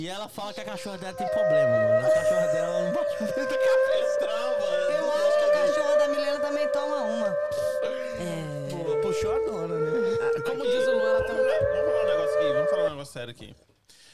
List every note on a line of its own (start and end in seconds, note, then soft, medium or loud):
0.41 8.50 C5 soft
1.18 1.29 F#5 medium
1.27 2.61 D#5 medium
2.59 3.20 D5 medium
3.20 3.31 D5 soft
3.30 3.92 C5 medium
3.91 3.99 D#5 soft
3.97 7.91 D5 medium
8.86 9.71 A4 medium
9.70 10.65 A#4 medium
10.64 12.88 A4 soft
10.64 10.78 B4 medium
10.73 12.88 C5 soft
10.78 11.53 C5 medium
11.51 11.61 D#5 medium
11.59 12.88 D5 medium